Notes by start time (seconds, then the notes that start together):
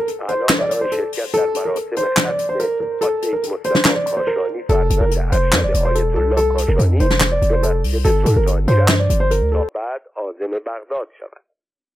0.08 closed hi-hat
0.28 C5, closed hi-hat
0.49 snare, clap, closed hi-hat
0.60 D5
0.71 closed hi-hat
0.81 C5
0.92 A4, closed hi-hat
1.13 open hi-hat
1.33 A4, closed hi-hat
1.54 closed hi-hat
1.65 A#4
1.76 closed hi-hat
1.96 C5, closed hi-hat
2.17 snare, clap, closed hi-hat
2.28 D5
2.39 closed hi-hat
2.49 C5
2.59 A#4, closed hi-hat
2.80 A#4
3.01 A4, closed hi-hat
3.22 closed hi-hat
3.33 A#4
3.43 closed hi-hat
3.64 C5, closed hi-hat
3.75 snare
3.85 snare, clap, closed hi-hat
3.96 D5
4.06 closed hi-hat
4.17 C5
4.27 A#4
4.69 F1 A4, closed hi-hat
4.90 F1, closed hi-hat
5.01 F1 A#4
5.11 closed hi-hat
5.32 F1 C5, closed hi-hat
5.52 F2, snare, clap, closed hi-hat
5.64 F1 D5
5.74 E1, closed hi-hat
5.85 C5
5.95 A4, closed hi-hat
6.16 C2 A4
6.37 A4, closed hi-hat
6.58 closed hi-hat
6.68 F1 A#4
6.79 F2, closed hi-hat
7.00 F1 C5, closed hi-hat
7.10 snare
7.20 snare, clap, closed hi-hat
7.32 D5
7.42 F1, closed hi-hat
7.53 C5
7.63 A4, closed hi-hat
7.84 C2, open hi-hat
8.05 G1 A4, closed hi-hat
8.26 G2, closed hi-hat
8.36 G1 A#4
8.47 closed hi-hat
8.68 G2 C5, closed hi-hat
8.88 snare, clap, closed hi-hat
8.99 D5
9.10 G1, closed hi-hat
9.20 C5
9.31 A#4, closed hi-hat
9.41 D2
9.52 A4